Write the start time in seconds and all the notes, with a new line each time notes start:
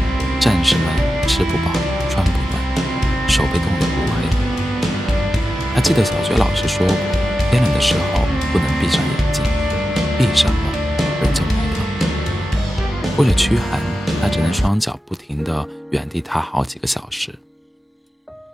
Already playing: C2 C3 G3 C4 E4
0.18 C2 C3 G3 C4 E4, ride
0.44 C2 G3 C4 E4, ride
0.69 C3 G3 C4 E4, snare, ride
0.94 G3 C4 E4, kick, ride
0.98 C3 D4
1.22 C2 C3 G3 C4 E4, kick, ride
1.48 E2 G3 C4 E4, ride
1.73 C2 C3 G3 C4 D4, snare, ride
1.78 E4
2.00 C2 G3 C4 E4, ride
2.24 C2 C3 G3 C4 E4, kick, ride
2.50 C2 G3 C4 E4, ride
2.74 C3 G3 C4 E4, snare, ride
3.00 C3 G3 C4 E4, kick, ride
3.26 C2 C3 G3 C4 E4, kick, ride
3.43 snare
3.52 E2 G3 C4 E4, ride
3.76 C2 C3 G3 C4 E4
3.81 snare, ride
4.04 A1 B3 C4 E4, ride
4.08 G3
4.30 G1 G2 D3 G3 B3, kick, ride
4.34 D4
4.57 G1 G3 B3 D4, ride
4.82 G2 D3 G3 B3 D4, snare, ride
5.06 G2 D3 G3 B3 D4, kick, ride
5.11 G2
5.33 G1 G2 D3 G3 B3 D4 E4, kick, ride
5.59 C2 G3 B3 D4, ride
5.84 G1 G2 D3 G3 B3 D4, snare, ride
6.10 G1 B3 D4, ride
6.14 G3
6.35 G1 G2 D3 G3 B3 D4, kick, ride
6.63 G1 G3 B3 D4, ride
6.87 G2 D3 G3 B3 D4, snare, ride
7.13 G2 D3 G3 B3 D4, kick, ride
7.38 G1 G2 D3 G3 B3 D4, kick, ride
7.53 snare
7.65 C2 G3 B3 D4, ride
7.90 G1 G2 D3 G3 B3 D4, snare, ride
8.16 D2 F#3 A3 C4 D4, kick, ride
8.21 D3
8.41 D2 D3 F#3 A3 D4, ride
8.67 D2 A3 D4, ride
8.71 F#3
8.93 D3 F#3 A3 D4, snare, ride
9.17 D3 F#3 A3 D4, kick, ride
9.43 D2 D3 F#3 A3 D4, kick, ride
9.58 snare
9.68 G2 F#3 A3 D4, ride
9.94 D2 D3 F#3 A3 D4, snare, ride
10.19 D2 F#3 A3 D4, ride
10.44 D2 D3 F#3 A3 D4, kick, ride
10.49 E4
10.71 D2 F#3 A3 D4, ride
10.97 D3 F#3 A3 D4, snare, ride
11.24 D3 F#3 A3 D4, kick, ride
11.49 D2 D3 F#3 A3 D4, kick, ride
11.75 G2 F#3 A3 D4, ride
12.01 D2 D3 F#3 A3, snare, ride
12.05 D4
12.26 F#1 A3 D4, ride
12.32 F#3
12.52 G1 G2 D3 G3 B3 D4, kick, crash
12.78 G3 B3 D4 G4, kick
12.92 F4
13.04 G1 D3 G3 B3 D4, snare, open hi-hat
13.16 A#3
13.29 C2 G2 D3 G3 B3 D4, kick
13.55 G1 D3 G3 B3 D4, open hi-hat
13.81 G1 G3 B3 D4
14.06 D2 G2 D3 G3 B3 D4, snare, open hi-hat
14.20 D4
14.31 G1 G3 B3 D4
14.46 A#3
14.57 B1 G2 D3 F3 G3 B3 D4, kick, open hi-hat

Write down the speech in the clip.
战士们吃不饱穿不暖，手被冻得乌黑。他记得小学老师说过，天冷的时候不能闭上眼睛，闭上了，人就没了。为了驱寒，他只能双脚不停地原地踏好几个小时。